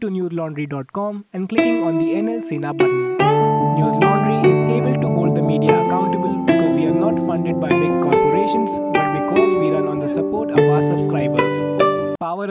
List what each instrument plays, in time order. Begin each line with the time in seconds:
1.58 hollow-body jazz guitar E4
2.80 hollow-body jazz guitar F#4
3.20 upright piano D3, hollow-body jazz guitar A4
3.40 upright piano A3
3.60 upright piano D3
3.82 upright piano A3
4.01 upright piano D3, hollow-body jazz guitar G4
4.22 upright piano A3
4.42 upright piano D3, hollow-body jazz guitar F#4
4.63 upright piano A3
4.83 upright piano D3
5.04 upright piano A3
5.24 upright piano D3
5.45 upright piano A3
5.66 upright piano F3, hollow-body jazz guitar A4
5.86 upright piano C4
6.07 upright piano F3
6.27 upright piano C4
6.47 upright piano F3, hollow-body jazz guitar E4
6.68 upright piano C4
6.89 upright piano F3
7.09 upright piano C4
7.29 upright piano F3
7.49 upright piano C4
7.69 upright piano F3, hollow-body jazz guitar F4
7.90 upright piano C4
8.11 upright piano G3, hollow-body jazz guitar A4
8.31 upright piano D4
8.52 upright piano G3
8.73 upright piano D4
8.92 upright piano G3, hollow-body jazz guitar G4
9.13 upright piano D4
9.33 upright piano G3, hollow-body jazz guitar F#4
9.54 upright piano D4
9.73 upright piano G3
9.94 upright piano D4
10.14 upright piano G3
10.35 upright piano D4
10.55 upright piano D3, hollow-body jazz guitar A4
10.76 upright piano D4
10.96 upright piano G3
11.17 upright piano D4
11.38 upright piano G3, hollow-body jazz guitar B4
11.58 upright piano D4
11.78 upright piano G3, hollow-body jazz guitar D5
11.99 upright piano D4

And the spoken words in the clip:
to newslaundry.com and clicking on the NL Sena button. News Laundry is able to hold the media accountable because we are not funded by big corporations, but because we run on the support of our subscribers. Power